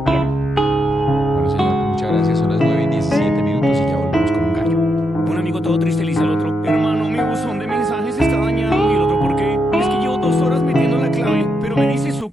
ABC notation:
X:1
M:4/4
L:1/8
Q:1/4=59
K:C#m
V:1 name="Clean electric guitar"
E G2 F2 E D C | E4 z4 | E G2 F2 E D C |]
V:2 name="Grand piano" clef=bass
C,, G,, C, G, E, C, G, C, | G,, E, G,, E, G,, [D,e] [^B,f] [Gg] | C,, G,, C, G, E, C, G, C, |]